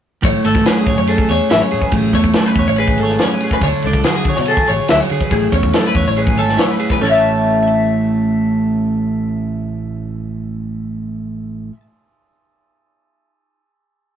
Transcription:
0.22 0.33 A1 medium
0.22 1.90 A2 medium
0.22 0.45 C#5 medium
0.22 kick medium
0.22 ride medium
0.44 0.63 G#1 medium
0.44 2.13 A3 medium
0.44 0.66 A4 medium
0.44 ride medium
0.55 kick medium
0.55 snare soft
0.66 1.49 C#4 medium
0.66 0.76 G#4 medium
0.66 snare loud
0.66 ride medium
0.77 0.98 G#4 medium
0.86 0.96 A2 medium
0.86 1.29 C#5 medium
0.86 kick medium
0.86 ride medium
0.98 1.17 F#2 medium
0.98 1.09 C#5 medium
1.07 1.71 G#4 medium
1.07 1.30 A4 medium
1.07 ride medium
1.18 kick medium
1.29 1.39 E2 medium
1.29 2.59 C#5 medium
1.29 1.51 C#5 medium
1.29 ride medium
1.50 1.60 A1 medium
1.50 2.36 C#4 medium
1.50 1.61 E5 medium
1.50 snare loud
1.50 ride medium
1.62 1.83 C#5 medium
1.71 1.82 A2 medium
1.71 1.95 G#4 medium
1.71 ride medium
1.82 1.93 B4 medium
1.82 kick medium
1.92 2.11 A1 medium
1.92 3.61 A2 medium
1.92 2.14 G#4 medium
1.92 kick medium
1.92 ride medium
2.13 2.32 E2 medium
2.13 3.86 A3 medium
2.13 2.35 C#5 medium
2.13 kick medium
2.13 ride medium
2.24 kick medium
2.33 3.22 C#4 medium
2.33 2.46 A4 medium
2.33 snare loud
2.33 ride medium
2.46 2.67 B4 medium
2.55 2.65 E2 medium
2.55 3.03 C#5 medium
2.55 kick medium
2.55 ride soft
2.68 3.00 A1 medium
2.68 2.78 C#5 medium
2.76 3.44 G#4 medium
2.76 2.99 B4 medium
2.76 ride medium
2.88 kick medium
2.98 3.18 G#1 medium
2.98 3.22 A4 medium
2.98 ride soft
3.03 3.66 C#5 medium
3.10 snare soft
3.19 3.66 C#4 medium
3.19 3.32 C#5 medium
3.19 snare loud
3.19 ride medium
3.32 3.52 B4 medium
3.41 3.66 G#4 soft
3.41 ride medium
3.51 3.63 B4 medium
3.51 kick medium
3.61 3.71 D2 medium
3.61 5.32 D3 medium
3.61 3.84 C#5 medium
3.61 kick medium
3.61 ride medium
3.83 4.02 C#2 medium
3.83 4.05 A4 medium
3.83 ride medium
3.87 5.31 D4 medium
3.93 kick medium
4.04 4.15 G#4 medium
4.04 snare medium
4.04 ride medium
4.08 4.90 F#4 medium
4.16 4.36 G#4 medium
4.25 4.35 D3 medium
4.25 kick medium
4.25 ride medium
4.29 4.68 C#5 medium
4.36 4.56 B2 medium
4.36 4.47 C#5 medium
4.36 snare soft
4.45 5.11 G#4 medium
4.45 4.69 A4 medium
4.45 ride medium
4.57 kick medium
4.67 4.78 A1 medium
4.67 5.96 C#5 soft
4.67 4.90 C#5 medium
4.67 ride medium
4.88 5.00 D2 medium
4.88 5.30 F#4 soft
4.88 5.00 E5 medium
4.88 snare loud
4.88 ride medium
5.01 5.21 C#5 medium
5.10 5.20 D3 medium
5.10 5.34 G#4 medium
5.10 ride medium
5.21 5.31 B4 medium
5.21 kick medium
5.31 5.50 A1 medium
5.31 6.99 A2 medium
5.31 5.53 G#4 medium
5.31 kick medium
5.31 ride medium
5.52 5.71 E2 medium
5.52 6.98 C#4 medium
5.52 5.75 C#5 medium
5.52 kick medium
5.52 ride medium
5.63 kick medium
5.73 6.56 E4 medium
5.73 5.85 A4 medium
5.73 snare loud
5.73 ride medium
5.87 6.07 B4 medium
5.95 6.04 E2 medium
5.95 6.36 C#5 medium
5.95 kick medium
5.95 ride medium
6.07 6.39 A1 medium
6.07 6.18 C#5 medium
6.16 6.78 G#4 medium
6.16 6.38 B4 medium
6.16 ride medium
6.27 kick medium
6.38 6.57 G#1 medium
6.38 6.59 A4 medium
6.38 6.98 C#5 soft
6.38 ride soft
6.49 snare soft
6.57 6.97 E4 medium
6.57 6.70 C#5 medium
6.57 snare loud
6.57 ride medium
6.70 6.90 B4 medium
6.80 6.98 G#4 soft
6.80 ride medium
6.90 7.02 B4 medium
6.90 kick medium
6.90 snare soft
7.00 11.69 A1 medium
7.00 11.71 A2 medium
7.00 11.72 C#4 medium
7.00 11.74 E4 medium
7.00 7.05 A4 medium
7.05 7.13 C#5 medium
7.05 7.67 C#5 soft
7.10 11.77 E5 medium
7.10 11.80 A5 medium
7.63 11.87 E5 medium
7.68 11.90 A5 medium

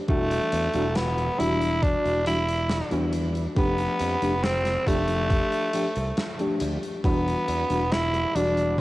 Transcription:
0.08 0.38 E1 medium
0.08 0.68 E3 medium
0.08 0.69 G3 medium
0.08 0.97 A3 loud
0.08 0.69 D4 medium
0.08 0.69 F#4 medium
0.08 kick loud
0.08 closed hi-hat medium
0.31 closed hi-hat medium
0.52 0.67 E2 medium
0.52 closed hi-hat medium
0.74 1.28 E1 medium
0.74 0.85 E3 medium
0.74 0.86 G3 medium
0.74 0.86 D4 medium
0.74 0.86 F#4 medium
0.74 closed hi-hat medium
0.95 1.41 B3 loud
0.95 snare loud
0.95 closed hi-hat medium
1.18 closed hi-hat medium
1.38 1.94 E1 medium
1.38 2.20 E3 medium
1.38 2.21 G3 medium
1.38 2.21 D4 medium
1.38 1.84 E4 loud
1.38 2.21 F#4 loud
1.38 closed hi-hat medium
1.61 closed hi-hat medium
1.83 2.26 D4 loud
1.83 kick loud
1.83 closed hi-hat medium
2.05 2.80 E1 medium
2.05 closed hi-hat soft
2.25 2.38 E3 medium
2.25 2.38 G3 medium
2.25 2.38 D4 medium
2.25 3.10 E4 loud
2.25 2.38 F#4 medium
2.25 closed hi-hat medium
2.48 closed hi-hat medium
2.69 snare loud
2.69 closed hi-hat medium
2.90 3.46 E2 medium
2.90 3.51 E3 medium
2.90 3.51 G3 medium
2.90 3.51 D4 medium
2.90 3.52 F#4 medium
2.90 closed hi-hat medium
3.13 closed hi-hat medium
3.35 closed hi-hat medium
3.55 3.86 F1 medium
3.55 4.16 F3 medium
3.55 4.16 A3 medium
3.55 4.45 B3 loud
3.55 4.17 D4 medium
3.55 4.17 G4 medium
3.55 kick loud
3.55 closed hi-hat medium
3.78 closed hi-hat medium
3.99 4.15 F2 medium
3.99 closed hi-hat medium
4.21 4.76 F1 medium
4.21 4.33 F3 medium
4.21 4.33 A3 medium
4.21 4.34 D4 medium
4.21 4.34 G4 medium
4.21 closed hi-hat medium
4.44 4.89 C4 loud
4.44 snare loud
4.44 closed hi-hat medium
4.65 snare soft
4.65 closed hi-hat medium
4.86 5.41 F1 medium
4.86 5.69 F3 medium
4.86 5.69 A3 medium
4.86 6.61 A3 loud
4.86 5.69 D4 medium
4.86 5.69 G4 loud
4.86 kick medium
4.86 closed hi-hat loud
5.08 closed hi-hat medium
5.30 kick loud
5.30 closed hi-hat medium
5.52 closed hi-hat medium
5.73 5.85 F3 medium
5.73 5.86 A3 medium
5.73 5.86 D4 medium
5.73 5.86 G4 medium
5.73 closed hi-hat medium
5.96 6.11 C2 medium
5.96 closed hi-hat medium
6.17 snare loud
6.17 closed hi-hat medium
6.39 6.99 F3 medium
6.39 6.99 A3 medium
6.39 7.00 D4 medium
6.39 7.00 G4 medium
6.39 closed hi-hat medium
6.60 6.76 D2 loud
6.60 closed hi-hat loud
6.83 closed hi-hat medium
7.04 7.34 E1 medium
7.04 7.64 E3 medium
7.04 7.65 G3 medium
7.04 7.94 B3 loud
7.04 7.65 D4 medium
7.04 7.65 F#4 medium
7.04 kick loud
7.04 closed hi-hat medium
7.28 closed hi-hat medium
7.48 7.63 E2 medium
7.48 closed hi-hat medium
7.70 8.24 E1 medium
7.70 7.81 E3 medium
7.70 7.82 G3 medium
7.70 7.82 D4 medium
7.70 7.82 F#4 medium
7.70 closed hi-hat medium
7.92 8.37 E4 loud
7.92 snare loud
7.92 closed hi-hat medium
8.14 closed hi-hat medium
8.35 8.80 E1 medium
8.35 8.80 E3 medium
8.35 8.80 G3 medium
8.35 8.80 D4 medium
8.35 8.80 F#4 loud
8.35 closed hi-hat loud
8.57 closed hi-hat medium

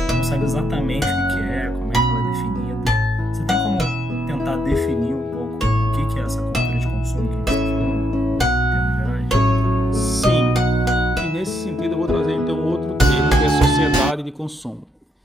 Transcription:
0.09 0.97 E1 medium
0.09 1.02 E3 medium
0.09 1.04 E5 medium
0.41 1.02 A3 soft
0.73 2.87 C#4 soft
1.02 1.90 F#1 medium
1.02 1.94 F#2 medium
1.02 1.67 F#5 medium
1.32 1.90 F#3 medium
1.63 1.90 A#3 soft
1.93 2.82 B1 medium
1.93 2.86 B2 medium
1.93 2.86 B5 medium
2.24 2.82 F#3 soft
2.55 2.82 B3 soft
2.85 3.74 A1 medium
2.85 3.75 A2 medium
2.85 3.48 A5 medium
3.19 3.79 E3 soft
3.49 3.76 C#4 soft
3.49 3.80 F#5 medium
3.77 4.66 E1 medium
3.77 5.92 E3 medium
3.77 5.29 E5 medium
4.10 5.31 B3 soft
4.40 5.01 E4 soft
4.71 5.59 E2 medium
4.71 5.59 G#4 soft
5.02 7.50 E4 soft
5.32 5.59 B3 soft
5.61 6.51 A1 medium
5.61 6.51 A2 medium
5.61 6.54 C#5 medium
5.93 6.84 E3 soft
6.26 6.52 C#4 soft
6.55 7.43 B1 medium
6.55 6.85 B2 medium
6.55 7.43 E5 medium
6.85 7.47 E3 medium
7.18 7.48 A3 soft
7.47 8.35 A1 medium
7.47 8.36 A2 medium
7.47 7.79 E3 medium
7.47 8.10 C#4 medium
7.47 8.37 E4 medium
7.47 8.42 E5 medium
7.51 8.38 A4 medium
7.80 8.41 E3 medium
8.13 8.38 C#4 medium
8.39 9.27 B1 medium
8.39 9.32 B2 medium
8.39 9.05 F#5 medium
8.72 9.29 F#3 soft
9.05 9.30 B3 soft
9.31 10.20 A1 medium
9.31 10.21 A2 medium
9.31 9.63 F#3 medium
9.31 9.94 A3 medium
9.31 10.23 C#5 medium
9.36 10.26 C#4 soft
9.36 10.22 A4 medium
9.64 10.21 F#3 medium
9.95 10.25 A3 medium
10.23 11.12 B1 medium
10.23 11.17 B2 medium
10.23 10.54 F#3 soft
10.23 10.84 B3 soft
10.23 11.14 D#4 soft
10.23 10.52 D#5 medium
10.28 11.18 F#4 medium
10.55 11.13 F#3 medium
10.55 10.86 F#5 medium
10.85 11.12 B3 soft
10.85 11.18 F#5 medium
11.16 12.04 E2 medium
11.16 12.06 E3 medium
11.16 12.66 E5 medium
11.47 12.08 A3 soft
11.78 12.05 E4 soft
12.08 12.97 E2 medium
12.08 13.00 E3 medium
12.08 12.36 B3 soft
12.08 12.69 E4 soft
12.08 12.98 G#4 medium
12.38 12.96 B3 soft
12.70 12.97 E4 soft
13.00 13.89 D2 medium
13.00 13.93 D3 medium
13.00 14.13 A3 medium
13.00 13.31 D4 medium
13.00 13.63 F#4 medium
13.00 14.13 A4 medium
13.00 13.31 F#5 medium
13.00 cajon bass medium
13.00 kick medium
13.00 ride medium
13.00 tambourine medium
13.31 14.13 D4 soft
13.31 13.63 G#5 medium
13.31 kick medium
13.31 cajon slap medium
13.31 ride medium
13.48 tambourine medium
13.61 14.13 F#4 medium
13.61 14.13 A5 medium
13.61 cajon bass medium
13.61 ride soft
13.93 14.13 D2 medium
13.93 muted steel-string acoustic guitar stroke medium
13.93 snare medium
13.93 ride medium
13.93 tambourine medium

